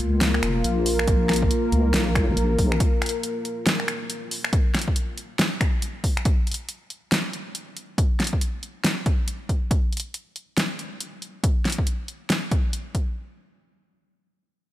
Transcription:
Already playing: analog synth pad A#3 F4 A#4
0.00 wobble bass C#2, closed hi-hat
0.21 snare, closed hi-hat
0.34 finger snap
0.43 wobble bass F1, finger snap, closed hi-hat
0.64 wobble bass A#1, closed hi-hat
0.86 open hi-hat
0.99 finger snap
1.08 kick, closed hi-hat
1.29 finger snap, snare, closed hi-hat
1.33 closed hi-hat
1.36 closed hi-hat
1.42 kick
1.51 closed hi-hat
1.72 wobble bass C#2, closed hi-hat
1.94 wobble bass B1, snare, closed hi-hat
2.15 finger snap, kick, closed hi-hat
2.29 wobble bass A#1
2.37 wobble bass A#1, closed hi-hat
2.59 wobble bass A#1, kick, open hi-hat
2.72 finger snap
2.80 kick, closed hi-hat
3.02 finger snap, closed hi-hat
3.06 closed hi-hat
3.09 closed hi-hat
3.23 closed hi-hat
3.45 closed hi-hat
3.67 snare, closed hi-hat
3.80 finger snap
3.88 finger snap, closed hi-hat
4.10 closed hi-hat
4.31 open hi-hat
4.44 finger snap
4.53 kick, closed hi-hat
4.75 finger snap, snare, closed hi-hat
4.79 closed hi-hat
4.82 closed hi-hat
4.88 kick
4.96 closed hi-hat
5.18 closed hi-hat
5.39 snare, closed hi-hat
5.61 finger snap, kick, closed hi-hat
5.82 closed hi-hat
6.04 kick, open hi-hat
6.17 finger snap, closed hi-hat
6.25 kick, closed hi-hat
6.47 closed hi-hat
6.51 closed hi-hat
6.54 closed hi-hat
6.69 closed hi-hat
6.90 closed hi-hat
7.12 snare, closed hi-hat
7.33 closed hi-hat
7.55 closed hi-hat
7.77 closed hi-hat
7.98 kick, closed hi-hat
8.20 snare, closed hi-hat
8.24 closed hi-hat
8.27 closed hi-hat
8.33 kick
8.41 closed hi-hat
8.63 closed hi-hat
8.84 snare, closed hi-hat
9.06 kick, closed hi-hat
9.28 closed hi-hat
9.49 kick, closed hi-hat
9.71 kick, closed hi-hat
9.93 closed hi-hat
9.97 closed hi-hat
10.00 closed hi-hat
10.14 closed hi-hat
10.36 closed hi-hat
10.57 snare, closed hi-hat
10.79 closed hi-hat
11.00 closed hi-hat
11.22 closed hi-hat
11.44 kick, closed hi-hat
11.65 snare, closed hi-hat
11.70 closed hi-hat
11.72 closed hi-hat
11.78 kick
11.87 closed hi-hat
12.08 closed hi-hat
12.30 snare, closed hi-hat
12.51 kick, closed hi-hat
12.73 closed hi-hat
12.95 kick, closed hi-hat

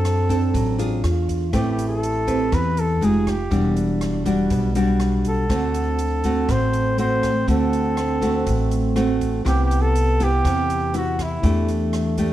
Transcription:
Already playing: upright bass F#2, nylon-string guitar F#3 C4 D4 A4, trombone C4, flugelhorn A4
0.05 cross-stick, closed hi-hat
0.29 nylon-string guitar C4 D4 A4, kick, closed hi-hat
0.54 upright bass A1, nylon-string guitar F#3, kick, closed hi-hat
0.78 nylon-string guitar D4 F4 G#4, closed hi-hat
1.04 upright bass E2, trombone F4, cross-stick, closed hi-hat
1.29 kick, closed hi-hat
1.53 upright bass A1, nylon-string guitar A3 C4 G4 B4, trombone E4, flugelhorn G4, kick, cross-stick, closed hi-hat
1.71 flugelhorn G4
1.79 closed hi-hat
1.88 flugelhorn A4
2.03 closed hi-hat
2.27 nylon-string guitar C4 G4 B4, kick, closed hi-hat
2.52 upright bass E2, nylon-string guitar E3, flugelhorn B4, kick, cross-stick, closed hi-hat
2.77 flugelhorn A4, closed hi-hat
3.01 upright bass F1, nylon-string guitar G#3 D#4 G4, trombone F4, flugelhorn G#4, closed hi-hat
3.27 flugelhorn G4, kick, cross-stick, closed hi-hat
3.50 upright bass E1, nylon-string guitar E3 G3 D4 F#4, trombone D4, kick, closed hi-hat
3.76 closed hi-hat
4.01 cross-stick, closed hi-hat
4.25 nylon-string guitar G3 D4 F#4, kick, closed hi-hat
4.50 upright bass B1, nylon-string guitar B2, kick, closed hi-hat
4.75 nylon-string guitar G3 D4 F#4, closed hi-hat
5.00 cross-stick, closed hi-hat
5.25 flugelhorn A4, kick, closed hi-hat
5.49 upright bass D2, nylon-string guitar D3 A3 C4 F#4, trombone C4, kick, cross-stick, closed hi-hat
5.74 closed hi-hat
5.99 closed hi-hat
6.24 nylon-string guitar A3 C4 F#4, kick, closed hi-hat
6.48 upright bass A1, nylon-string guitar A2, flugelhorn C5, kick, cross-stick, closed hi-hat
6.73 closed hi-hat
6.98 nylon-string guitar A3 C4 F#4, flugelhorn C5, closed hi-hat
7.23 kick, cross-stick, closed hi-hat
7.47 upright bass D2, nylon-string guitar D3 A3 C4 F#4, flugelhorn A4, kick, closed hi-hat
7.73 closed hi-hat
7.97 cross-stick, closed hi-hat
8.22 nylon-string guitar A3 C4 F#4, kick, closed hi-hat
8.47 upright bass A1, nylon-string guitar A2, kick, closed hi-hat
8.71 closed hi-hat
8.96 nylon-string guitar A3 C4 F#4, cross-stick, closed hi-hat
9.21 kick, closed hi-hat
9.44 upright bass C2, nylon-string guitar C3 B3 E4 G4, trombone B3, flugelhorn G4, kick, cross-stick, closed hi-hat
9.65 flugelhorn G4
9.71 closed hi-hat
9.81 flugelhorn A4
9.95 closed hi-hat
10.20 nylon-string guitar B3 E4 G4, flugelhorn G4, kick, closed hi-hat
10.45 upright bass E2, nylon-string guitar C3, kick, cross-stick, closed hi-hat
10.70 closed hi-hat
10.94 nylon-string guitar B3 E4 G4, flugelhorn F#4, closed hi-hat
11.19 flugelhorn E4, kick, cross-stick, closed hi-hat
11.43 upright bass E2, nylon-string guitar E3 A3 D4 G4, trombone A3, kick, closed hi-hat
11.68 closed hi-hat
11.93 cross-stick, closed hi-hat
12.18 nylon-string guitar A3 D4 G4, kick, closed hi-hat

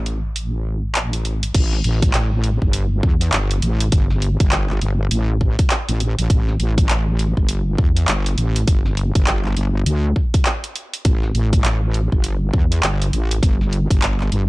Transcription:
Already playing: wobble bass A1
0.06 closed hi-hat
0.36 closed hi-hat
0.95 clap, closed hi-hat
1.13 closed hi-hat
1.25 closed hi-hat
1.43 closed hi-hat
1.54 wobble bass A1, kick, closed hi-hat, crash
1.73 snare
1.84 wobble bass A1, closed hi-hat
2.02 kick, closed hi-hat
2.14 wobble bass A1, clap, closed hi-hat
2.44 closed hi-hat
2.62 wobble bass G1, kick
2.73 closed hi-hat
3.03 wobble bass E2, kick
3.21 closed hi-hat
3.33 wobble bass G1, clap, closed hi-hat
3.51 closed hi-hat
3.62 wobble bass A1, closed hi-hat
3.80 closed hi-hat
3.92 wobble bass G1, kick, closed hi-hat
4.10 snare
4.22 closed hi-hat
4.40 wobble bass G1, kick, closed hi-hat
4.52 clap, closed hi-hat
4.70 clap
4.81 wobble bass G1, closed hi-hat
5.11 wobble bass A1, closed hi-hat
5.41 kick
5.59 kick, closed hi-hat
5.70 clap, closed hi-hat
5.89 wobble bass A1, closed hi-hat
6.00 closed hi-hat
6.19 wobble bass A1, closed hi-hat
6.30 wobble bass A1, kick, closed hi-hat
6.48 snare
6.60 wobble bass A1, closed hi-hat
6.78 kick, closed hi-hat
6.89 wobble bass A1, clap, closed hi-hat
7.19 closed hi-hat
7.37 wobble bass G1, kick
7.49 closed hi-hat
7.78 wobble bass E2, kick
7.97 closed hi-hat
8.08 wobble bass G1, clap, closed hi-hat
8.26 closed hi-hat
8.38 wobble bass A1, closed hi-hat
8.56 closed hi-hat
8.67 wobble bass G1, kick, closed hi-hat
8.86 snare
8.97 closed hi-hat
9.15 wobble bass G1, kick, closed hi-hat
9.27 clap, closed hi-hat
9.45 clap
9.56 wobble bass G1, closed hi-hat
9.86 wobble bass D2, closed hi-hat
10.16 kick
10.34 kick, closed hi-hat
10.46 clap, closed hi-hat
10.64 closed hi-hat
10.76 closed hi-hat
10.94 closed hi-hat
11.05 wobble bass A1, kick, closed hi-hat
11.23 snare
11.35 wobble bass A1, closed hi-hat
11.53 kick, closed hi-hat
11.64 wobble bass A1, clap, closed hi-hat
11.94 closed hi-hat
12.12 wobble bass G1, kick
12.24 closed hi-hat
12.53 wobble bass E2, kick
12.72 closed hi-hat
12.83 wobble bass G1, clap, closed hi-hat
13.02 closed hi-hat
13.13 wobble bass A1, closed hi-hat
13.31 closed hi-hat
13.43 wobble bass G1, kick, closed hi-hat
13.61 snare
13.73 closed hi-hat
13.90 wobble bass G1, kick, closed hi-hat
14.02 clap, closed hi-hat
14.21 clap
14.32 wobble bass G1, closed hi-hat

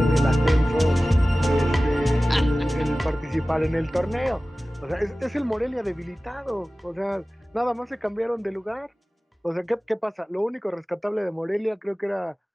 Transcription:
Already playing: fingered electric bass A#1, synth keys D3 A#3 C4 A4, string section D3 A#3 C4 F4 A4, synth texture F6
0.17 shaker
0.33 shaker
0.48 kick, cross-stick, shaker
0.79 fingered electric bass F1, shaker
0.96 shaker
1.10 fingered electric bass F1, kick, shaker
1.41 synth keys D3 A#3 C4, shaker
1.45 synth keys A4
1.59 shaker
1.74 kick, cross-stick, shaker
2.05 fingered electric bass A#1, shaker
2.22 shaker
2.35 synth keys D3 A#3 C4 A4, kick, shaker
2.69 shaker
2.85 shaker
3.00 kick, cross-stick, shaker
3.31 fingered electric bass F1, shaker
3.48 shaker
3.63 fingered electric bass A#1, kick, shaker
3.93 fingered electric bass F1, synth keys D3 A#3 C4 A4, shaker
4.11 shaker
4.26 kick, cross-stick, shaker
4.57 fingered electric bass A#1, shaker
4.74 shaker
4.87 fingered electric bass F2, synth keys F3 A3 E4, string section F3 A3 E4 G4, kick, shaker
4.91 synth keys G4
5.22 shaker
5.38 shaker
5.53 kick, cross-stick, shaker
5.84 fingered electric bass C2, shaker
6.01 shaker
6.16 fingered electric bass C2, kick, shaker
6.46 synth keys F3 A3 E4 G4, shaker
6.64 shaker
6.79 kick, cross-stick, shaker
7.10 fingered electric bass D#2, string section D#3 A#3 F4 D5, shaker
7.28 shaker
7.40 synth keys F3 D4 D#4, kick, shaker
7.44 synth keys G4
7.75 shaker
7.91 shaker
8.05 kick, cross-stick, shaker
8.36 fingered electric bass A#1, shaker
8.54 shaker
8.69 fingered electric bass A#1, kick, shaker
9.02 shaker
9.17 shaker
9.32 kick, cross-stick, shaker
9.46 synth keys F3 D4 D#4 A#4
9.63 fingered electric bass A#1, shaker
9.80 shaker

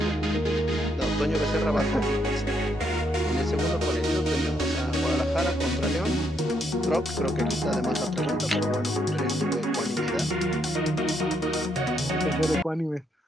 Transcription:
Already playing: analog synth bass D#2, analog synth pad D#3 D#4 F4 F#4, soft synth lead G#4
0.00 supersaw synth G#3 D#4 F4 G#4
0.23 supersaw synth G#3 D#4 F4 G#4
0.34 soft synth lead A#4
0.45 supersaw synth G#3 D#4 F4 G#4
0.68 supersaw synth G#3 D#4 F4 G#4
1.01 analog synth bass G#1, analog synth pad G#3 F#4 B4, supersaw synth D#4 G#4 B4 D#5, soft synth lead G#4
1.35 supersaw synth D#4 G#4 B4 D#5
1.80 supersaw synth C#4 F#4 G#4 C#5
2.02 supersaw synth C#4 F#4 G#4 C#5
2.24 supersaw synth C#4 F#4 G#4 C#5
2.47 supersaw synth C#4 F#4 G#4 C#5
2.80 analog synth bass D#2, analog synth pad D#3 F4, supersaw synth F4 F#4 A#4 F5, soft synth lead A#4
3.14 supersaw synth F4 F#4 A#4 F5
3.25 soft synth lead G#4
3.59 supersaw synth D#4 F#4 A#4 D#5
3.81 supersaw synth D#4 F#4 A#4 D#5
3.92 soft synth lead A#4
4.04 supersaw synth D#4 F#4 A#4 D#5
4.26 supersaw synth D#4 F#4 A#4 D#5
4.59 analog synth bass D#2, analog synth pad D#3 B3 C#4, supersaw synth C#4 D#4 F#4 C#5, soft synth lead C#5
4.93 supersaw synth C#4 D#4 F#4 C#5
5.38 supersaw synth B3 D#4 F#4 B4
5.60 supersaw synth B3 D#4 F#4 B4
5.83 supersaw synth G#3 C#4 D#4 G#4
6.05 supersaw synth F#3 C#4 D#4 F#4
6.39 analog synth pad D#2 D#3 F4 F#4, synth arpeggio sound D#3, supersaw synth A#3 F4 F#4 A#4, closed hi-hat
6.50 synth arpeggio sound A#3, closed hi-hat
6.61 synth arpeggio sound D#3, open hi-hat
6.72 synth arpeggio sound F#3, supersaw synth A#3 F4 F#4 A#4, closed hi-hat
6.83 synth arpeggio sound F#3, closed hi-hat
6.94 synth arpeggio sound A#3, closed hi-hat
7.06 synth arpeggio sound F#4, open hi-hat
7.17 synth arpeggio sound F#3, supersaw synth G#3 D#4 F4 G#4, closed hi-hat
7.28 synth arpeggio sound D#3, closed hi-hat
7.39 supersaw synth G#3 D#4 F4 G#4, synth arpeggio sound A#3, closed hi-hat
7.50 synth arpeggio sound D#3, open hi-hat
7.62 synth arpeggio sound F#3, supersaw synth G#3 D#4 F4 G#4, closed hi-hat
7.73 synth arpeggio sound F#3, closed hi-hat
7.84 supersaw synth G#3 D#4 F4 G#4, synth arpeggio sound A#3, closed hi-hat
7.95 synth arpeggio sound F#4, open hi-hat
8.06 synth arpeggio sound F#3, closed hi-hat
8.18 analog synth pad G#2 B3 F#4, synth arpeggio sound D#3, supersaw synth D#4 G#4 B4 D#5, closed hi-hat
8.29 synth arpeggio sound B3, closed hi-hat
8.40 synth arpeggio sound D#3, open hi-hat
8.51 synth arpeggio sound G#3, supersaw synth D#4 G#4 B4 D#5, closed hi-hat
8.62 synth arpeggio sound G#3, closed hi-hat
8.73 synth arpeggio sound B3, closed hi-hat
8.85 synth arpeggio sound G#4, open hi-hat
8.96 synth arpeggio sound G#3, supersaw synth C#4 F#4 G#4 C#5, closed hi-hat
9.07 synth arpeggio sound D#3, closed hi-hat
9.18 synth arpeggio sound B3, supersaw synth C#4 F#4 G#4 C#5, closed hi-hat
9.29 synth arpeggio sound D#3, open hi-hat
9.41 synth arpeggio sound G#3, supersaw synth C#4 F#4 G#4 C#5, closed hi-hat
9.52 synth arpeggio sound G#3, closed hi-hat
9.63 synth arpeggio sound B3, supersaw synth C#4 F#4 G#4 C#5, closed hi-hat
9.74 synth arpeggio sound G#4, open hi-hat
9.85 synth arpeggio sound G#3, open hi-hat
9.97 analog synth pad D#2 F#3 F4, synth arpeggio sound D#3, supersaw synth F4 F#4 A#4 F5, closed hi-hat
10.08 synth arpeggio sound A#3, closed hi-hat
10.19 synth arpeggio sound D#3, open hi-hat
10.30 synth arpeggio sound F#3, supersaw synth F4 F#4 A#4 F5, closed hi-hat
10.41 synth arpeggio sound F#3, closed hi-hat
10.53 synth arpeggio sound A#3, closed hi-hat
10.64 synth arpeggio sound F#4, open hi-hat
10.75 synth arpeggio sound F#3, supersaw synth D#4 F#4 A#4 D#5, closed hi-hat
10.86 synth arpeggio sound D#3, closed hi-hat
10.97 synth arpeggio sound A#3, supersaw synth D#4 F#4 A#4 D#5, closed hi-hat
11.09 synth arpeggio sound D#3, open hi-hat
11.20 synth arpeggio sound F#3, supersaw synth D#4 F#4 A#4 D#5
11.31 synth arpeggio sound F#3, closed hi-hat
11.42 synth arpeggio sound A#3, supersaw synth D#4 F#4 A#4 D#5, closed hi-hat
11.53 synth arpeggio sound F#4, open hi-hat
11.65 synth arpeggio sound F#3, closed hi-hat
11.76 synth arpeggio sound C#3, analog synth pad B3 C#4, supersaw synth F#4 C#5 D#5 F#5, closed hi-hat
11.87 synth arpeggio sound B3, closed hi-hat
11.98 synth arpeggio sound C#3, open hi-hat
12.09 synth arpeggio sound F#3, supersaw synth F#4 C#5 D#5 F#5, closed hi-hat
12.21 synth arpeggio sound F#3, closed hi-hat
12.32 synth arpeggio sound B3, closed hi-hat
12.43 synth arpeggio sound F#4, open hi-hat
12.54 synth arpeggio sound F#3, supersaw synth F4 B4 C#5 F5, closed hi-hat

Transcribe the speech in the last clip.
Ya. No, Toño Becerra va con Tigres. En el segundo partido tenemos a Guadalajara contra León. Troc, creo que aquí está además la pregunta, pero bueno, veré tu ecuanimidad. Hay que ser ecuánime.